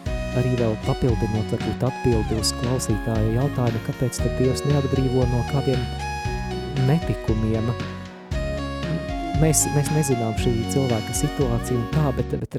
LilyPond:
<<
  \new Staff \with { instrumentName = "Fiddle" } { \time 4/4 \key b \lydian \tempo 4 = 116 dis''4. fis''8 gis''8 fis''8 fis''8 gis''8~ | gis''8 cis''4 r2 r8 | dis''8 cis''4 fis''8 gis''8 fis''4 gis''8~ | gis''8 fis''8 fis''8 dis''8 cis''8 cis''4 r8 |
dis''8 cis''8 dis''8 eis''4 gis''8 gis''8 eis''8 | fis''2. r4 | }
  \new Staff \with { instrumentName = "Violin section" } { \time 4/4 \key b \lydian << { b''1 | gis''1 | ais''1 | b''1 |
cis'''1 | cis'''1 | } \\ { <fis' dis''>1 | <eis' cis''>1 | <fis' dis''>1~ | <fis' dis''>1 |
<gis' eis''>1 | <ais' fis''>1 | } >> }
  \new Staff \with { instrumentName = "Harmonica" } { \time 4/4 \key b \lydian r1 | r4. gis''8 dis''16 gis''16 dis''16 cis''16 ais'8 ais'8 | r1 | r1 |
r1 | r4 \tuplet 3/2 { r4 dis''8 cis''8 dis''8 cis''8 } cis''8 r8 | }
  \new Staff \with { instrumentName = "Steel-string acoustic guitar" } { \time 4/4 \key b \lydian <b, fis b dis' fis'>8 <b dis' fis'>8 <fis b dis' fis'>8 <b dis' fis'>4 <b dis' fis'>8 <fis b dis' fis'>4 | <cis eis gis cis' eis'>8 <gis cis' eis'>8 <eis gis cis' eis'>8 <gis cis' eis'>4 <gis cis' eis'>8 <eis gis cis' eis'>4 | <dis ais dis' fis'>8 <ais dis' fis'>8 <dis ais dis' fis'>8 <ais dis' fis'>4 <ais dis' fis'>8 <dis ais dis' fis'>4 | <b, fis b dis' fis'>8 <b dis' fis'>8 <fis b dis' fis'>8 <b dis' fis'>4 <b dis' fis'>8 <fis b dis' fis'>4 |
<cis eis gis cis' eis'>8 <gis cis' eis'>8 <eis gis cis' eis'>8 <gis cis' eis'>4 <gis cis' eis'>8 <eis gis cis' eis'>4 | <fis, cis fis ais cis' fis'>8 <fis ais cis' fis'>8 <fis ais cis' fis'>8 <fis ais cis' fis'>4 <fis ais cis' fis'>8 <fis ais cis' fis'>4 | }
  \new Staff \with { instrumentName = "Fingered electric bass" } { \clef bass \time 4/4 \key b \lydian b,,2 fis,2 | cis,2 gis,,2 | dis,4 eis,4 dis,4 cis,4 | b,,2 fis,,2 |
cis,2 gis,,2 | fis,2 b,,4 cis,4 | }
  \new DrumStaff \with { instrumentName = "Drums" } \drummode { \time 4/4 <bd cymr>8 cymr8 <cymr sn>8 <bd cymr>8 <bd cymr>8 cymr8 <cymr sn>8 cymr8 | <bd cymr>8 cymr8 <cymr sn>8 <bd cymr>8 <bd cymr>8 cymr8 <cymr sn>8 cymr8 | <bd cymr>8 cymr8 <cymr sn>8 <bd cymr>8 <bd cymr>8 cymr8 <cymr sn>8 cymr8 | <bd cymr>8 cymr8 <cymr sn>8 <bd cymr>8 <bd cymr>8 cymr8 <cymr sn>8 cymr8 |
<bd cymr>8 cymr8 <cymr sn>8 <bd cymr>8 <bd cymr>8 cymr8 <cymr sn>8 cymr8 | <bd cymr>8 cymr8 <cymr sn>8 <bd cymr>8 <bd cymr>8 cymr8 <cymr sn>8 cymr8 | }
>>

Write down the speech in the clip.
arī vēl papildinot varbūt atbildi uz klausītāja jautājumu, kāpēc tad Dievs neatbrīvo no kādiem netikumiem, uh, mēs, mēs nezinām šī cilvēka situāciju un tā, bet, bet